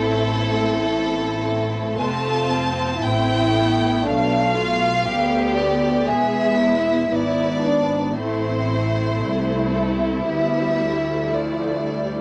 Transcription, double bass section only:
0.00 1.94 A1 medium
1.99 3.00 F1 medium
3.04 4.05 A1 medium
4.06 5.06 B1 medium
5.07 6.09 D2 medium
6.09 7.11 E1 medium
7.11 8.11 G#1 medium
8.14 9.18 A1 medium
9.19 10.28 C2 medium
10.28 12.21 D2 medium

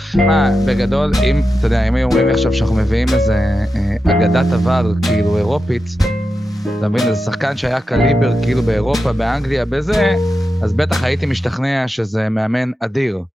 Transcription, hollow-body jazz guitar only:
0.00 0.15 A#3 soft
0.00 0.15 C#4 soft
0.00 0.16 G#4 soft
0.00 0.18 C#5 medium
0.14 2.09 G3 soft
0.14 2.10 F4 soft
0.14 2.11 A#4 soft
0.19 2.12 C#5 soft
0.19 1.10 F5 medium
1.18 2.14 D#5 medium
2.10 4.05 C4 soft
2.10 4.06 E4 soft
2.10 4.07 A#4 soft
2.15 3.10 C#5 medium
3.12 4.08 C#5 medium
4.05 7.95 F3 soft
4.05 6.64 D#4 medium
4.05 6.65 G#4 soft
4.05 5.07 F5 medium
4.10 6.03 C5 soft
5.08 5.99 D#5 medium
6.04 6.66 C5 medium
6.65 7.95 D#4 soft
6.65 7.96 G#4 soft
6.65 7.00 C5 soft
7.01 7.88 D#5 medium
7.92 11.54 A#3 soft
7.92 11.54 D4 medium
7.92 7.96 E5 medium
7.97 11.54 G#4 soft
7.97 9.97 F5 medium
9.97 11.54 A#4 medium

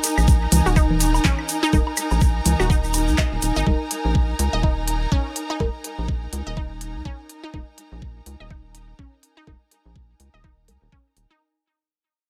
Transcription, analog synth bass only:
0.18 0.47 A#1 medium
0.52 0.62 C#2 medium
0.66 1.19 D#1 medium
1.73 1.83 D#1 loud
2.11 2.40 A#1 medium
2.46 2.55 C#2 loud
2.60 3.10 D#1 medium
3.08 3.15 C#2 medium
3.32 3.39 D#1 medium
3.42 3.52 D#1 medium
3.56 3.63 G#1 medium
3.67 3.76 D#1 medium
4.05 4.34 A#1 medium
4.39 4.49 C#2 loud
4.53 5.07 D#1 medium
5.60 5.70 D#1 loud
5.98 6.27 A#1 medium
6.33 6.42 C#2 medium
6.47 6.97 D#1 medium
6.95 7.02 C#2 medium
7.54 7.63 D#1 medium
7.92 8.21 A#1 medium
8.26 8.36 C#2 medium
8.40 8.94 D#1 medium
9.47 9.57 D#1 medium
9.85 10.15 A#1 medium
10.20 10.29 C#2 medium
10.34 10.70 D#1 medium
10.68 10.78 C#2 medium
10.82 10.89 D#1 loud
11.17 11.26 D#1 medium

